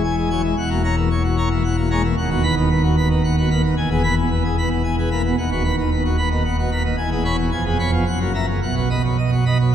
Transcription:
0.00 0.53 E1 medium
0.00 0.53 E2 loud
0.00 0.16 G#5 medium
0.17 0.29 G#3 medium
0.17 0.29 G#4 medium
0.30 0.42 F#3 medium
0.30 0.42 C#5 medium
0.30 0.42 G#5 medium
0.43 0.55 E3 medium
0.43 0.55 G#3 medium
0.57 2.13 E1 loud
0.57 2.13 E2 loud
0.57 0.69 F#5 medium
0.70 0.82 A#3 medium
0.70 0.82 F#4 medium
0.84 0.95 C#5 medium
0.84 0.95 A#5 loud
0.96 1.09 E3 medium
0.96 1.09 A#3 medium
1.11 1.23 C#5 medium
1.24 1.36 F#4 medium
1.37 1.49 C#5 medium
1.37 1.49 A#5 loud
1.51 1.63 E3 medium
1.51 1.63 A#3 medium
1.64 1.76 F#5 loud
1.77 1.89 A#3 medium
1.77 1.89 F#4 medium
1.91 2.02 G#3 medium
1.91 2.02 C#5 medium
1.91 2.02 A#5 medium
2.04 2.15 E3 medium
2.04 2.15 A#3 medium
2.17 3.73 D#1 loud
2.17 3.73 D#2 loud
2.17 2.29 F#5 medium
2.30 2.42 B3 medium
2.30 2.42 F#4 medium
2.43 2.55 B4 medium
2.43 2.55 B5 loud
2.57 2.69 D#3 medium
2.57 2.69 B3 medium
2.70 2.82 B4 loud
2.83 2.95 F#4 medium
2.97 3.08 B4 medium
2.97 3.08 B5 loud
3.10 3.22 D#3 medium
3.10 3.22 B3 medium
3.24 3.36 F#5 loud
3.38 3.49 B3 medium
3.38 3.49 F#4 medium
3.50 3.62 A#3 medium
3.50 3.62 B4 medium
3.50 3.62 B5 loud
3.64 3.75 D#3 medium
3.64 3.75 B3 medium
3.77 5.33 E1 loud
3.77 5.33 E2 loud
3.77 3.89 G#5 loud
3.91 4.03 B3 medium
3.91 4.02 G#4 medium
4.03 4.15 B4 medium
4.03 4.15 B5 loud
4.18 4.29 B2 medium
4.18 4.29 B3 medium
4.31 4.43 B4 medium
4.45 4.56 G#4 medium
4.58 4.69 B4 medium
4.58 4.69 B5 loud
4.71 4.82 B2 medium
4.71 4.82 B3 medium
4.84 4.96 G#5 medium
4.98 5.09 B3 medium
4.98 5.09 G#4 medium
5.11 5.22 A#3 medium
5.11 5.22 B4 medium
5.11 5.22 B5 medium
5.25 5.36 B2 medium
5.25 5.36 B3 medium
5.38 6.95 D#1 loud
5.38 6.94 D#2 medium
5.38 5.50 F#5 loud
5.51 5.63 B3 medium
5.51 5.63 F#4 medium
5.64 5.75 B4 medium
5.64 5.75 B5 loud
5.78 5.90 D#3 medium
5.78 5.90 B3 medium
5.91 6.03 B4 loud
6.05 6.16 F#4 medium
6.18 6.29 B4 medium
6.18 6.29 B5 medium
6.31 6.43 D#3 medium
6.31 6.43 B3 medium
6.45 6.56 F#5 loud
6.59 6.70 B3 medium
6.59 6.70 F#4 medium
6.71 6.83 A#3 medium
6.71 6.83 B4 medium
6.71 6.83 B5 medium
6.85 6.96 D#3 medium
6.85 6.96 B3 medium
6.98 7.50 E1 loud
6.98 7.50 E2 medium
6.98 7.10 G#5 loud
7.12 7.23 B3 medium
7.12 7.24 G#4 medium
7.25 7.36 C#5 medium
7.25 7.36 B5 loud
7.39 7.50 B2 medium
7.39 7.50 B3 medium
7.52 8.05 F1 loud
7.52 8.05 F2 loud
7.52 7.64 G#5 medium
7.66 7.78 B3 medium
7.66 7.78 G#4 medium
7.79 7.91 C#5 medium
7.79 7.91 B5 loud
7.93 8.04 F3 medium
7.93 8.04 B3 medium
8.06 8.60 F#1 medium
8.06 8.60 F#2 medium
8.06 8.19 F#5 medium
8.20 8.33 A#3 medium
8.20 8.32 F#4 medium
8.34 8.46 E5 medium
8.34 8.46 A#5 loud
8.48 8.60 C#3 medium
8.48 8.60 A#3 medium
8.62 9.74 B1 medium
8.62 9.74 B2 medium
8.62 8.75 F#5 medium
8.76 8.89 B3 medium
8.76 8.89 F#4 medium
8.90 9.02 D#5 medium
8.90 9.02 B5 loud
9.04 9.17 F#3 medium
9.04 9.16 B3 medium
9.18 9.31 D#5 medium
9.32 9.44 F#4 medium
9.46 9.57 D#5 medium
9.46 9.57 B5 medium
9.59 9.72 F#3 medium
9.59 9.72 B3 medium

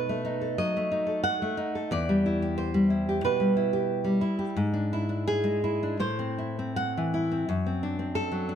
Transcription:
0.00 0.56 B2 medium
0.00 0.23 D#4 medium
0.00 0.40 A4 medium
0.00 0.56 B4 medium
0.09 0.75 A3 medium
0.25 0.90 D#4 medium
0.41 1.05 A4 medium
0.58 1.58 F#3 medium
0.58 1.23 D#5 medium
0.77 1.41 A3 medium
0.92 1.56 D#4 medium
1.07 1.74 A4 medium
1.24 1.88 F#5 loud
1.42 1.91 A3 medium
1.57 1.91 D#4 medium
1.75 1.92 A4 medium
1.91 3.20 E2 medium
1.91 2.56 D5 loud
2.09 2.73 G3 medium
2.26 2.89 E4 medium
2.42 3.08 G4 medium
2.58 3.22 C5 medium
2.74 3.39 G3 medium
2.90 3.55 E4 medium
3.09 3.72 G4 medium
3.24 4.23 B2 medium
3.24 4.19 B4 medium
3.40 4.03 G3 medium
3.57 4.20 E4 medium
3.73 4.38 G4 medium
4.04 4.56 G3 medium
4.21 4.56 E4 medium
4.39 4.57 G4 medium
4.56 5.95 G#2 medium
4.74 5.08 D4 medium
4.93 5.63 E4 medium
5.09 5.82 D4 medium
5.28 5.97 G#4 loud
5.44 5.99 G#3 medium
5.64 6.00 E4 medium
5.83 6.00 D4 medium
6.00 7.44 A2 medium
6.00 6.74 C5 loud
6.19 6.58 C4 medium
6.38 7.13 E4 medium
6.59 7.30 C4 medium
6.76 7.45 F#5 medium
6.97 7.48 E3 medium
7.14 7.48 E4 medium
7.32 7.48 C4 medium
7.49 8.55 F#2 medium
7.66 7.98 C4 medium
7.83 8.48 D4 medium
7.99 8.55 C4 medium
8.15 8.55 A4 medium
8.32 8.55 F#3 medium
8.49 8.55 D4 medium

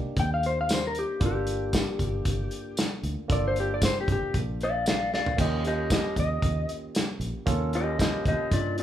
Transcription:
0.00 1.16 A#3 medium
0.00 1.16 D4 medium
0.00 1.17 D#4 medium
0.00 1.17 G4 medium
0.04 muted fingered electric bass stroke soft
0.17 1.03 D#2 loud
0.17 0.32 G5 medium
0.17 kick medium
0.17 closed hi-hat medium
0.34 0.44 F5 medium
0.43 0.58 C5 medium
0.43 closed hi-hat medium
0.61 0.70 F5 medium
0.69 snare loud
0.69 closed hi-hat medium
0.69 tambourine loud
0.74 0.85 C5 medium
0.87 0.96 A#4 medium
0.95 closed hi-hat medium
0.99 1.22 G4 medium
1.20 1.86 G1 loud
1.20 3.25 A#3 medium
1.20 3.25 D4 medium
1.20 3.26 F4 medium
1.20 3.26 A4 medium
1.20 kick loud
1.20 closed hi-hat medium
1.26 2.76 G4 medium
1.47 closed hi-hat medium
1.73 kick medium
1.73 snare loud
1.73 closed hi-hat medium
1.73 tambourine loud
1.99 2.21 G1 loud
1.99 kick medium
1.99 closed hi-hat medium
2.25 2.47 G1 medium
2.25 kick medium
2.25 closed hi-hat medium
2.51 closed hi-hat medium
2.77 snare loud
2.77 closed hi-hat medium
2.77 tambourine loud
3.03 3.15 D2 medium
3.03 closed hi-hat medium
3.28 3.95 G1 medium
3.28 5.33 A#3 medium
3.28 5.34 D4 medium
3.28 5.34 F4 medium
3.28 5.34 A4 medium
3.28 kick loud
3.28 closed hi-hat medium
3.32 3.45 D5 medium
3.48 3.57 C5 medium
3.56 closed hi-hat medium
3.60 3.71 G4 medium
3.74 3.83 D5 medium
3.82 3.97 C5 medium
3.82 kick medium
3.82 snare loud
3.82 closed hi-hat medium
3.82 tambourine loud
4.01 4.10 G4 medium
4.08 4.19 G1 medium
4.08 kick medium
4.08 closed hi-hat medium
4.12 4.35 G4 medium
4.22 muted fingered electric bass stroke soft
4.34 5.21 A#1 medium
4.34 kick medium
4.34 closed hi-hat medium
4.61 4.88 D5 medium
4.61 4.87 F5 medium
4.61 closed hi-hat medium
4.86 5.12 D5 medium
4.86 5.13 F5 medium
4.86 snare loud
4.86 closed hi-hat medium
4.86 tambourine loud
5.14 5.37 D5 medium
5.14 5.39 F5 medium
5.14 snare medium
5.26 floor tom medium
5.37 6.04 D#2 medium
5.37 7.42 A#3 medium
5.37 7.43 C#4 medium
5.37 7.43 F4 medium
5.37 7.43 G4 medium
5.37 5.63 G4 medium
5.37 kick loud
5.37 closed hi-hat medium
5.37 crash medium
5.41 5.65 D#5 medium
5.65 5.90 G4 medium
5.65 5.91 D#5 medium
5.65 closed hi-hat medium
5.90 6.16 G4 medium
5.90 6.17 D#5 loud
5.90 kick medium
5.90 snare loud
5.90 closed hi-hat medium
5.90 tambourine loud
6.16 6.38 D#2 medium
6.16 6.69 D#5 loud
6.16 kick medium
6.16 closed hi-hat medium
6.42 6.64 D#2 medium
6.42 kick medium
6.42 closed hi-hat medium
6.69 closed hi-hat medium
6.95 snare loud
6.95 closed hi-hat medium
6.95 tambourine loud
7.20 7.32 A#1 medium
7.20 closed hi-hat medium
7.46 8.12 D#2 loud
7.46 8.83 A#3 medium
7.46 8.83 C#4 medium
7.46 8.83 F4 medium
7.46 8.83 A4 medium
7.46 kick loud
7.46 closed hi-hat medium
7.73 7.99 G4 medium
7.73 8.00 D#5 medium
7.73 closed hi-hat medium
7.99 8.24 G4 medium
7.99 8.26 D#5 loud
7.99 kick medium
7.99 snare loud
7.99 closed hi-hat medium
7.99 tambourine loud
8.25 8.37 D#2 medium
8.25 8.51 G4 medium
8.25 8.52 D#5 medium
8.25 kick medium
8.25 closed hi-hat medium
8.39 muted fingered electric bass stroke soft
8.51 8.83 G2 loud
8.51 8.77 F4 medium
8.51 8.78 D5 medium
8.51 kick medium
8.51 closed hi-hat medium
8.78 8.83 F4 medium
8.78 closed hi-hat medium

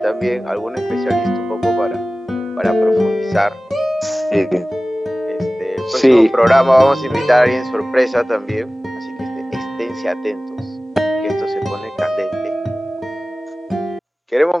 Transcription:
0.00 0.56 F4 soft
0.00 0.73 G4 soft
0.00 0.74 D#5 loud
0.21 0.83 G3 medium
0.57 1.10 F4 soft
0.77 1.10 G4 loud
0.90 1.24 B3 soft
1.10 1.61 F4 medium
1.25 1.87 G3 medium
1.25 2.27 B3 medium
1.63 1.93 F4 loud
1.94 2.63 F4 soft
2.28 2.63 B3 medium
2.63 2.96 A3 medium
2.63 2.99 F4 medium
2.97 3.32 G3 medium
2.97 3.33 G4 medium
3.32 3.94 F3 medium
3.32 3.68 C5 medium
3.70 5.76 D#5 medium
4.02 5.04 D#4 soft
4.34 4.97 F3 medium
4.71 5.40 A4 soft
5.06 5.40 D#4 soft
5.40 6.02 F3 medium
5.40 6.09 A4 medium
5.78 6.10 C5 medium
6.12 6.44 G4 medium
6.43 6.76 F3 medium
6.47 6.79 C5 loud
6.77 7.10 D#3 medium
6.77 7.13 C5 loud
7.10 7.46 D3 medium
7.14 8.51 C5 loud
7.46 8.08 C3 medium
7.46 8.14 C4 medium
7.46 7.79 A#4 medium
7.81 8.83 A#4 soft
8.15 9.18 C4 soft
8.49 9.12 C3 medium
8.84 9.52 A#4 medium
9.19 9.52 C4 soft
9.52 10.16 C3 medium
9.52 10.92 C4 soft
9.52 9.88 A#4 medium
9.52 11.58 C5 medium
9.89 11.28 A#4 medium
10.58 11.20 C3 medium
10.96 11.29 D#4 loud
11.30 11.63 G4 loud
11.62 12.24 C3 medium
11.62 11.98 C5 loud
11.98 13.71 D#5 loud
12.32 13.67 E4 medium
12.65 13.28 C3 medium
13.02 13.67 A#4 soft
13.70 13.99 G3 medium
13.70 13.99 F4 medium
13.70 13.99 G4 soft

